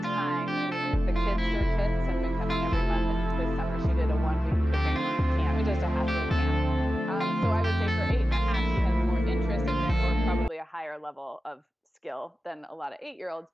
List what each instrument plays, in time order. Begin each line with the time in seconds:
Already playing: analog synth pad C3 F3 A3 D4
0.04 clean electric guitar F4
0.48 clean electric guitar G4
0.72 clean electric guitar A4
0.93 808-style bass F1, analog synth pad C3 F3 A3 E4
1.16 clean electric guitar F4
1.38 clean electric guitar E4
1.61 808-style bass F1
2.50 clean electric guitar F4
2.72 808-style bass F1, clean electric guitar A4
3.85 808-style bass C2
4.52 808-style bass D2, analog synth pad D3 F3 C4
4.74 clean electric guitar G4
4.96 clean electric guitar F4
5.19 808-style bass D2
6.08 clean electric guitar G4
6.31 808-style bass D2, clean electric guitar A4
7.20 clean electric guitar F4
7.43 808-style bass F2
7.64 clean electric guitar G4
7.88 clean electric guitar A4
8.10 808-style bass A#1, analog synth pad D3 A#3
8.32 clean electric guitar F4
8.54 clean electric guitar E4
8.77 808-style bass A#1
9.68 clean electric guitar F4
9.89 808-style bass A#1, clean electric guitar A4